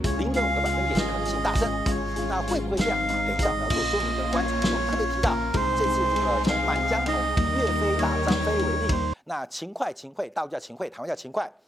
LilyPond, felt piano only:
\new Staff \with { instrumentName = "Felt piano" } { \time 6/8 \key des \major \tempo 4. = 66 <aes des' f'>8 <aes des' f'>8 <aes des' f'>8 <aes des' f'>8 <aes des' f'>8 <aes des' f'>8 | <aes des' f'>8 <aes des' f'>8 <aes des' f'>8 <aes c' ees'>8 <aes c' ees'>8 <aes c' ees'>8 | <bes des' f'>8 <bes des' f'>8 <bes des' f'>8 <bes des' f'>8 <bes des' f'>8 <bes des' f'>8 | <aes c' ees'>8 <aes c' ees'>8 <aes c' ees'>8 <aes c' ees'>8 <aes c' ees'>8 <aes c' ees'>8 |
<g bes ees'>8 <g bes ees'>8 <g bes ees'>8 <g bes ees'>8 <g bes ees'>8 <g bes ees'>8 | }